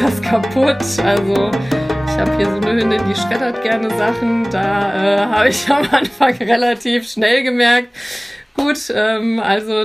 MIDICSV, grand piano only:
0, 0, Header, 1, 2, 480
1, 0, Start_track
1, 0, Key_signature, -3, "minor"
1, 0, Tempo, 364964
1, 573, Time_signature, 4, 2, 24, 8
1, 12543, End_track
2, 0, Start_track
2, 0, Title_t, "Grand piano"
2, 0, Program_c, 0, 0
2, 0, Note_on_c, 0, 56, 80
2, 0, Note_on_c, 0, 68, 86
2, 0, Note_on_c, 0, 72, 87
2, 247, Note_off_c, 0, 56, 0
2, 251, Note_off_c, 0, 68, 0
2, 252, Note_off_c, 0, 72, 0
2, 333, Note_on_c, 0, 53, 95
2, 337, Note_on_c, 0, 65, 94
2, 342, Note_on_c, 0, 77, 92
2, 726, Note_off_c, 0, 53, 0
2, 728, Note_off_c, 0, 65, 0
2, 731, Note_off_c, 0, 77, 0
2, 817, Note_on_c, 0, 59, 83
2, 820, Note_on_c, 0, 71, 90
2, 821, Note_on_c, 0, 74, 87
2, 1209, Note_off_c, 0, 59, 0
2, 1210, Note_off_c, 0, 71, 0
2, 1211, Note_off_c, 0, 74, 0
2, 1295, Note_on_c, 0, 53, 89
2, 1297, Note_on_c, 0, 65, 93
2, 1301, Note_on_c, 0, 77, 93
2, 1687, Note_off_c, 0, 53, 0
2, 1688, Note_off_c, 0, 65, 0
2, 1691, Note_off_c, 0, 77, 0
2, 1774, Note_on_c, 0, 58, 86
2, 1781, Note_on_c, 0, 70, 85
2, 1784, Note_on_c, 0, 72, 82
2, 2166, Note_off_c, 0, 58, 0
2, 2170, Note_off_c, 0, 70, 0
2, 2172, Note_off_c, 0, 72, 0
2, 2257, Note_on_c, 0, 51, 93
2, 2260, Note_on_c, 0, 63, 91
2, 2263, Note_on_c, 0, 75, 99
2, 2451, Note_off_c, 0, 51, 0
2, 2453, Note_off_c, 0, 63, 0
2, 2455, Note_off_c, 0, 75, 0
2, 2494, Note_on_c, 0, 51, 89
2, 2498, Note_on_c, 0, 63, 89
2, 2501, Note_on_c, 0, 75, 92
2, 2886, Note_off_c, 0, 51, 0
2, 2889, Note_off_c, 0, 63, 0
2, 2890, Note_off_c, 0, 75, 0
2, 2973, Note_on_c, 0, 51, 88
2, 2977, Note_on_c, 0, 63, 88
2, 2979, Note_on_c, 0, 75, 83
2, 3169, Note_off_c, 0, 51, 0
2, 3171, Note_off_c, 0, 63, 0
2, 3172, Note_off_c, 0, 75, 0
2, 3215, Note_on_c, 0, 56, 80
2, 3218, Note_on_c, 0, 68, 80
2, 3224, Note_on_c, 0, 72, 79
2, 3607, Note_off_c, 0, 56, 0
2, 3608, Note_off_c, 0, 68, 0
2, 3612, Note_off_c, 0, 72, 0
2, 3692, Note_on_c, 0, 56, 88
2, 3698, Note_on_c, 0, 67, 82
2, 3702, Note_on_c, 0, 72, 85
2, 4085, Note_off_c, 0, 56, 0
2, 4088, Note_off_c, 0, 67, 0
2, 4091, Note_off_c, 0, 72, 0
2, 4173, Note_on_c, 0, 53, 97
2, 4180, Note_on_c, 0, 65, 96
2, 4184, Note_on_c, 0, 77, 100
2, 4565, Note_off_c, 0, 53, 0
2, 4569, Note_off_c, 0, 65, 0
2, 4571, Note_off_c, 0, 77, 0
2, 4652, Note_on_c, 0, 59, 89
2, 4653, Note_on_c, 0, 71, 86
2, 4657, Note_on_c, 0, 74, 89
2, 5044, Note_off_c, 0, 59, 0
2, 5045, Note_off_c, 0, 71, 0
2, 5047, Note_off_c, 0, 74, 0
2, 5128, Note_on_c, 0, 53, 97
2, 5130, Note_on_c, 0, 65, 92
2, 5133, Note_on_c, 0, 77, 99
2, 5522, Note_off_c, 0, 53, 0
2, 5523, Note_off_c, 0, 65, 0
2, 5525, Note_off_c, 0, 77, 0
2, 5619, Note_on_c, 0, 70, 87
2, 5620, Note_on_c, 0, 58, 83
2, 5625, Note_on_c, 0, 72, 83
2, 6008, Note_off_c, 0, 70, 0
2, 6009, Note_off_c, 0, 58, 0
2, 6012, Note_off_c, 0, 72, 0
2, 6091, Note_on_c, 0, 51, 101
2, 6095, Note_on_c, 0, 63, 99
2, 6099, Note_on_c, 0, 75, 99
2, 6287, Note_off_c, 0, 51, 0
2, 6289, Note_off_c, 0, 63, 0
2, 6292, Note_off_c, 0, 75, 0
2, 6332, Note_on_c, 0, 51, 90
2, 6335, Note_on_c, 0, 63, 95
2, 6341, Note_on_c, 0, 75, 88
2, 6724, Note_off_c, 0, 51, 0
2, 6726, Note_off_c, 0, 63, 0
2, 6729, Note_off_c, 0, 75, 0
2, 6811, Note_on_c, 0, 51, 91
2, 6815, Note_on_c, 0, 63, 86
2, 6821, Note_on_c, 0, 75, 89
2, 7007, Note_off_c, 0, 51, 0
2, 7009, Note_off_c, 0, 63, 0
2, 7013, Note_off_c, 0, 75, 0
2, 7049, Note_on_c, 0, 56, 84
2, 7055, Note_on_c, 0, 68, 80
2, 7059, Note_on_c, 0, 72, 81
2, 7442, Note_off_c, 0, 56, 0
2, 7446, Note_off_c, 0, 68, 0
2, 7448, Note_off_c, 0, 72, 0
2, 7533, Note_on_c, 0, 56, 81
2, 7536, Note_on_c, 0, 68, 83
2, 7540, Note_on_c, 0, 72, 83
2, 7925, Note_off_c, 0, 56, 0
2, 7927, Note_off_c, 0, 68, 0
2, 7929, Note_off_c, 0, 72, 0
2, 8010, Note_on_c, 0, 53, 97
2, 8015, Note_on_c, 0, 65, 95
2, 8018, Note_on_c, 0, 77, 102
2, 8403, Note_off_c, 0, 53, 0
2, 8406, Note_off_c, 0, 65, 0
2, 8408, Note_off_c, 0, 77, 0
2, 8489, Note_on_c, 0, 59, 88
2, 8494, Note_on_c, 0, 71, 88
2, 8498, Note_on_c, 0, 74, 90
2, 8882, Note_off_c, 0, 59, 0
2, 8886, Note_off_c, 0, 71, 0
2, 8888, Note_off_c, 0, 74, 0
2, 8965, Note_on_c, 0, 53, 92
2, 8970, Note_on_c, 0, 65, 94
2, 8974, Note_on_c, 0, 77, 98
2, 9361, Note_off_c, 0, 53, 0
2, 9364, Note_off_c, 0, 65, 0
2, 9366, Note_off_c, 0, 77, 0
2, 9446, Note_on_c, 0, 58, 84
2, 9446, Note_on_c, 0, 70, 83
2, 9452, Note_on_c, 0, 72, 82
2, 9841, Note_off_c, 0, 58, 0
2, 9841, Note_off_c, 0, 70, 0
2, 9845, Note_off_c, 0, 72, 0
2, 9924, Note_on_c, 0, 53, 96
2, 9924, Note_on_c, 0, 65, 99
2, 9928, Note_on_c, 0, 77, 95
2, 10123, Note_off_c, 0, 53, 0
2, 10123, Note_off_c, 0, 65, 0
2, 10125, Note_off_c, 0, 77, 0
2, 12543, End_track
0, 0, End_of_file